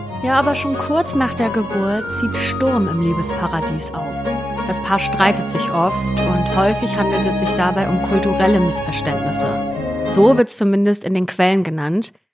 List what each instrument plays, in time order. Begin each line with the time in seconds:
Already playing: harp C#3 C#4 G#4 C#5 F5
0.09 double bass section F#1, cello section F#2, harp F#2, violin section D#5, flute section A#5
0.40 viola section A#3 F#4, french horn section A#3 C#4, harp C#4, violin section C#5, flute section C#6
0.73 viola section A#3 F#4, french horn section A#3 C#4, harp F#4 A#4, violin section C#5, flute section D#6
1.05 double bass section F1, cello section F2, harp F2, violin section C#5, flute section C#6
1.37 viola section B3 G#4, french horn section B3 C#4, harp C#4, violin section C#5, flute section B5
1.70 viola section B3 G#4, french horn section B3 C#4, harp G#4 B4, violin section C#5, flute section F#6
2.00 double bass section F#1, cello section F#2, harp F#2, violin section A#4, flute section F6
2.33 viola section A#3 A#4, french horn section A#3 C#4, harp C#4, violin section C#5, flute section D#6
2.65 viola section A#3 A#4, french horn section A#3 C#4, harp A#4, violin section C#5
2.97 cello section C#2, double bass section C#2, harp C#5, flute section C6
3.29 viola section A#3 A#4, french horn section A#3 C#4, violin section C#5, harp F#5, flute section A#5
3.61 viola section A#3 A#4, french horn section A#3 C#4, violin section C#5, harp C#5
3.93 cello section C#2, double bass section C#2, harp C#3, violin section C#5, flute section F5
4.25 viola section A#3 A#4, french horn section A#3 C#4, harp C#4, violin section C#5, flute section G#5
4.57 viola section A#3 A#4, french horn section A#3 C#4, harp A#4, violin section C#5, flute section A#5
4.90 cello section C#2, double bass section C#2, harp C#5, flute section G5
5.22 viola section A#3 A#4, french horn section A#3 C#4, violin section C#5, flute section F5, harp F5
5.52 french horn section A#3 C#4, viola section A#3 A#4, violin section C#5, harp C#5, flute section C#6
5.85 cello section C2, double bass section C2, harp C3, violin section D#5, flute section C6
6.17 harp G#3, french horn section G#3 D#4, viola section C4 G#4, violin section D#5, flute section G#5
6.49 french horn section G#3 D#4, viola section C4 G#4, harp G#4, violin section D#5
6.81 double bass section C2, cello section C2, harp D#4, flute section A#5
7.13 french horn section G#3 D#4, viola section C4 G#4, violin section D#5, harp D#5, flute section G#5
7.45 french horn section G#3 D#4, viola section C4 G#4, harp G#4, violin section D#5
7.76 cello section C#2, double bass section C#2, harp C#3, french horn section G#3 C#4, violin section C#5, flute section F5
8.09 viola section G#3 G#4, harp C#4, violin section C#5, flute section G#5
8.41 viola section G#3 G#4, harp G#4, violin section C#5, flute section A#5
8.75 double bass section G#1, cello section G#2, french horn section G#3 C#4, harp C#5, flute section G#5
9.08 viola section G#3 G#4, violin section C#5, flute section F5, harp G#5
9.40 viola section G#3 G#4, violin section C#5, harp C#5
9.67 flute section F5
9.73 cello section D#2, double bass section D#2, harp D#3, french horn section G#3 C4, violin section C5, flute section D#5
10.06 viola section G#3 G#4, harp C4, violin section C5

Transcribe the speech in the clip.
Ja, aber schon kurz nach der Geburt zieht Sturm im Liebesparadies auf. Das Paar streitet sich oft und häufig handelt es sich dabei um kulturelle Missverständnisse. So wird es zumindest in den Quellen genannt.